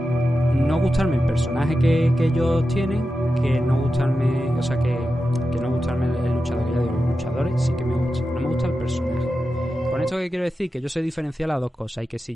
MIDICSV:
0, 0, Header, 1, 4, 480
1, 0, Start_track
1, 0, Tempo, 500000
1, 9720, End_track
2, 0, Start_track
2, 0, Title_t, "Synth texture"
2, 0, Program_c, 0, 99
2, 0, Note_on_c, 0, 74, 77
2, 6104, Note_on_c, 0, 72, 80
2, 6156, Note_off_c, 0, 74, 0
2, 9720, Note_off_c, 0, 72, 0
2, 9720, End_track
3, 0, Start_track
3, 0, Title_t, "Ambient pad"
3, 0, Program_c, 1, 92
3, 0, Note_on_c, 1, 52, 72
3, 0, Note_on_c, 1, 59, 64
3, 0, Note_on_c, 1, 64, 65
3, 6104, Note_on_c, 1, 40, 71
3, 6125, Note_off_c, 1, 52, 0
3, 6128, Note_off_c, 1, 59, 0
3, 7916, Note_on_c, 1, 72, 71
3, 8256, Note_off_c, 1, 64, 0
3, 9470, Note_on_c, 1, 67, 64
3, 9720, Note_off_c, 1, 40, 0
3, 9720, Note_off_c, 1, 67, 0
3, 9720, Note_off_c, 1, 72, 0
3, 9720, End_track
4, 0, Start_track
4, 0, Title_t, "Synth drone"
4, 0, Program_c, 2, 95
4, 0, Note_on_c, 2, 40, 62
4, 0, Note_on_c, 2, 47, 64
4, 9720, Note_off_c, 2, 40, 0
4, 9720, Note_off_c, 2, 47, 0
4, 9720, End_track
0, 0, End_of_file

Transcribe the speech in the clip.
no gustarme el personaje que, que ellos tienen, que no gustarme, o sea, que, que no gustarme el luchador, que ya digo, los luchadores sí que me gusta. No me gusta el personaje. Con esto que quiero decir que yo sé diferenciar las dos cosas y que si